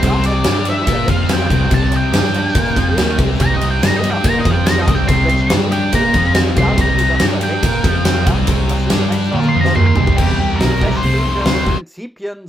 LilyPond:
<<
  \new Staff \with { instrumentName = "Lead electric guitar" } { \time 4/4 \key g \mixolydian \tempo 4 = 142 c''8 d''4 e''4 f''8 g''4 | a''8 g''2. r8 | \tuplet 3/2 { bes''8 ees''8 g''8 bes''8 ees''8 g''8 bes''8 ees''8 g''8 bes''8 ees''8 g''8 } | c'''4 r8 g''8 bes''4 r8 c'''8 |
bes''4 r8 g''4. g''8 r8 | r2 \tuplet 3/2 { r8 c'''8 bes''8 c'''8 c'''4 } | g'4 bes'4 c''4 c''4 | }
  \new Staff \with { instrumentName = "Distorted electric guitar" } { \time 4/4 \key g \mixolydian <c g c'>4 <g d' g'>4 <bes f' bes'>8 <f c' f'>4 <c g c'>8 | <c g c'>4 <g d' g'>4 <bes f' bes'>8 <f c' f'>8 <ees bes ees'>8 <c g c'>8 | <c g c'>4 <g d' g'>4 <bes f' bes'>8 <f c' f'>4 <c g c'>8 | <c g c'>4 <g d' g'>4 <bes f' bes'>8 <f c' f'>4 <c g c'>8 |
<c g c'>4 <g d' g'>4 <bes f' bes'>8 <f c' f'>4 <c g c'>8 | <c g c'>4 <g d' g'>4 <bes f' bes'>8 <f c' f'>8 <ees bes ees'>8 <c g c'>8 | <c g>8 <c g>8 <c a>8 <c g>8 <c a>8 <c a>8 <c g>8 <c g>8 | }
  \new Staff \with { instrumentName = "Fingered electric bass" } { \clef bass \time 4/4 \key g \mixolydian c,4 g,4 bes,8 f,4 c,8 | c,4 g,4 bes,8 f,8 ees,8 c,8 | c,4 g,4 bes,8 f,4 c,8 | c,4 g,4 bes,8 f,4 c,8 |
c,4 g,4 bes,8 f,4 c,8 | c,4 g,4 bes,8 f,8 ees,8 c,8 | e,4 b,,4 c,4 d,4 | }
  \new DrumStaff \with { instrumentName = "Drums" } \drummode { \time 4/4 <bd cymr>8 cymr8 <cymr sn>8 cymr8 <bd cymr>8 <bd cymr>8 <cymr sn>8 <bd cymr>8 | <bd cymr>8 cymr8 <cymr sn>8 cymr8 <bd cymr>8 <bd cymr>8 <cymr sn>8 <bd cymr>8 | <bd cymr>8 cymr8 <cymr sn>8 cymr8 <bd cymr>8 <bd cymr>8 <cymr sn>8 <bd cymr>8 | <bd cymr>8 cymr8 <cymr sn>8 cymr8 <bd cymr>8 <bd cymr>8 <cymr sn>8 <bd cymr>8 |
<bd cymr>8 cymr8 <cymr sn>8 cymr8 <bd cymr>8 <bd cymr>8 <cymr sn>8 <bd cymr>8 | <bd cymr>8 cymr8 <cymr sn>8 cymr8 tommh16 tommh8 sn16 toml8 tomfh16 bd16 | <cymc bd>4 <hho sn>8 bd8 hho4 <hho sn>8 bd8 | }
>>